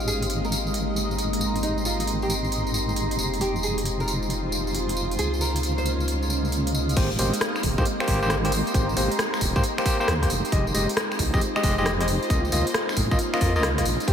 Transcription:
Already playing: G#1 G#3 A#3 C4 D#4 G4 D#5 F5
0.00 tambourine
0.07 G#4 A#5, tambourine
0.22 closed hi-hat, tambourine
0.30 closed hi-hat, tambourine
0.45 A#4, tambourine
0.52 closed hi-hat, tambourine
0.67 C6, tambourine
0.74 closed hi-hat, tambourine
0.96 tambourine
1.11 tambourine
1.18 closed hi-hat, tambourine
1.33 closed hi-hat, tambourine
1.41 tambourine
1.56 closed hi-hat, tambourine
1.63 D#4, closed hi-hat, tambourine
1.78 tambourine
1.85 F4, tambourine
2.00 closed hi-hat, tambourine
2.07 closed hi-hat, tambourine
2.22 G4, tambourine
2.30 closed hi-hat, tambourine
2.44 tambourine
2.52 closed hi-hat, tambourine
2.67 tambourine
2.74 tambourine
2.89 tambourine
2.96 closed hi-hat, tambourine
3.11 closed hi-hat, tambourine
3.19 F1 G#3 F4, tambourine
3.34 closed hi-hat, tambourine
3.41 G4, closed hi-hat, tambourine
3.52 C5, tambourine
3.63 G#4, tambourine
3.78 closed hi-hat, tambourine
3.85 closed hi-hat, tambourine
4.00 A#4, tambourine
4.08 closed hi-hat, tambourine
4.23 tambourine
4.30 closed hi-hat, tambourine
4.52 tambourine
4.67 tambourine
4.74 closed hi-hat, tambourine
4.89 closed hi-hat, tambourine
4.97 tambourine
5.11 closed hi-hat, tambourine
5.19 C#2 A#3 C#4 F4 G#4, closed hi-hat, tambourine
5.34 tambourine
5.41 A#4, tambourine
5.54 G#3, closed hi-hat, tambourine
5.63 closed hi-hat, tambourine
5.78 C5, tambourine
5.86 D#5, closed hi-hat, tambourine
6.00 F5, tambourine
6.08 closed hi-hat, tambourine
6.22 tambourine
6.30 tambourine
6.45 tambourine
6.52 closed hi-hat, tambourine
6.67 closed hi-hat, tambourine
6.74 tambourine
6.89 closed hi-hat, tambourine
6.97 G#1 A#3 C4 D#4 G4 C5, kick, closed hi-hat, crash, tambourine
7.11 tambourine
7.19 G#1 A#3 G4 C5, open hi-hat, tambourine
7.33 closed hi-hat, tambourine
7.41 cross-stick, closed hi-hat, tambourine
7.49 C6
7.56 finger snap, tambourine
7.63 D#1, kick, open hi-hat, tambourine
7.78 G#2 A#3 G4 C5 A#5, kick, tambourine
7.85 closed hi-hat, tambourine
8.00 A#3 G4 C5, finger snap, tambourine
8.08 G#1 A#3 G4 C5, kick, open hi-hat, tambourine
8.22 A#3 G4 C5, tambourine
8.30 cross-stick, closed hi-hat, tambourine
8.45 A#3 G4 C5, closed hi-hat, tambourine
8.52 open hi-hat, tambourine
8.67 closed hi-hat, tambourine
8.74 G#1 A#3 G4 C5, kick, closed hi-hat, tambourine
8.89 tambourine
8.97 G#1 A#3 G4 C5, open hi-hat, tambourine
9.11 closed hi-hat, tambourine
9.19 cross-stick, closed hi-hat, tambourine
9.34 finger snap, tambourine
9.41 D#1, kick, open hi-hat, tambourine
9.56 G#2 A#3 G4 C5, kick, tambourine
9.63 closed hi-hat, tambourine
9.78 A#3 G4 C5, finger snap, tambourine
9.85 A#3 G4 C5, kick, open hi-hat, tambourine
10.00 A#3 G4 C5, tambourine
10.08 D#2, cross-stick, closed hi-hat, tambourine
10.22 A#3 G4 C5, kick, closed hi-hat, tambourine
10.30 F1 G#3 C4 F4, open hi-hat, tambourine
10.45 closed hi-hat, tambourine
10.52 F1 G#3 G4 D#5, kick, closed hi-hat, tambourine
10.67 C5, tambourine
10.74 F1 G#3 G4 D#5, open hi-hat, tambourine
10.89 closed hi-hat, tambourine
10.97 cross-stick, closed hi-hat, tambourine
11.12 finger snap, tambourine
11.19 C2, kick, open hi-hat, tambourine
11.34 F2 G#3 G4 D#5, kick, tambourine
11.41 closed hi-hat, tambourine
11.56 G#3 G4 D#5, finger snap, tambourine
11.63 F1 G#3 G4 D#5, kick, open hi-hat, tambourine
11.78 G#3 G4 D#5, tambourine
11.86 cross-stick, closed hi-hat, tambourine
12.00 G#3 G4 D#5, closed hi-hat, tambourine
12.08 open hi-hat, tambourine
12.23 closed hi-hat, tambourine
12.30 C#2 A#3 C#4 F4 D#5, kick, closed hi-hat, tambourine
12.45 G#3, tambourine
12.52 C#2 A#3 F4 D#5, open hi-hat, tambourine
12.67 closed hi-hat, tambourine
12.74 cross-stick, closed hi-hat, tambourine
12.89 finger snap, tambourine
12.97 G#1, kick, open hi-hat, tambourine
13.05 F5
13.11 G#1 A#3 F4 D#5, kick, tambourine
13.19 closed hi-hat, tambourine
13.34 A#3 F4 D#5, finger snap, tambourine
13.41 F2 A#3 F4 D#5, kick, open hi-hat, tambourine
13.56 C#2 A#3 F4 D#5, tambourine
13.63 cross-stick, closed hi-hat, tambourine
13.78 A#3 F4 D#5, kick, closed hi-hat, tambourine
13.85 A#1, open hi-hat, tambourine
14.00 closed hi-hat, tambourine
14.07 G#1 A#3 C4 G4 C5, kick, closed hi-hat, tambourine

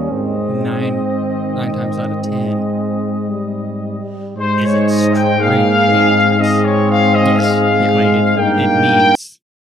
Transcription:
Already playing: D#2 G3 C#4
0.11 G#2 G#3 C4 D#5
1.18 D#3
2.24 G#3
3.30 G3
4.37 G#2 G#3 D#4 C5
4.64 C#5
4.90 D#5
5.14 G5
5.40 A#3 G#4 F5
5.91 C4
6.39 C4 G#4 D#5
6.64 C#5
6.90 F5
7.14 D#5
7.38 G#3 C4 F5
7.89 G#3
8.38 G2 A#3 D#4 A#4 G5

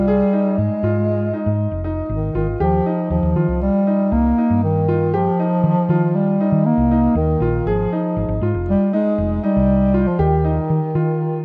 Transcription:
Already playing: C2 G3
0.08 G#4
0.33 D#4
0.58 G#2 G#3
0.83 G#2 F4
1.34 D#4
1.46 G#2
1.71 F1
1.84 D#4
2.09 G#1 D#3
2.35 G#1 D#3 F4
2.60 D#2 F3 G4
2.86 D#4
3.10 D#2 F3
3.23 D#2
3.35 D#3 F4
3.48 C2
3.63 G3
3.87 D#4
4.12 C2 A#3
4.38 D#4
4.50 G2
4.64 D#3
4.88 F4
5.14 F3 G4
5.39 D#4
5.63 D#3
5.89 D#3 F4
6.16 G3
6.41 D#4
6.52 D#3
6.66 A#3
6.78 C2
6.91 D#4
7.15 D#2 D#3
7.40 A#1 F4
7.66 G#1 F3 G#4
7.93 D#4
8.17 G#1
8.28 G#1
8.41 G#2 F4
8.55 F1
8.69 G3
8.93 G#3 D#4
9.18 F1
9.44 G3 D#4
9.56 C2
9.94 F4
10.08 F3
10.19 D#2 D#3 G4
10.45 D#4
10.70 D#3
10.95 D#3 F4

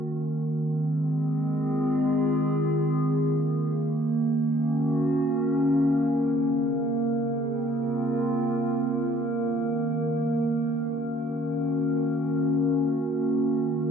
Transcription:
Already playing: D#3 A#3 A#4
0.44 C4
0.62 G#3
0.89 G#4
1.42 F4
3.20 A#3
4.21 C#4
4.51 F#4 A#4
6.23 C#3
7.03 C4
7.62 F4
9.34 D#3
10.54 C#4
10.72 F#4

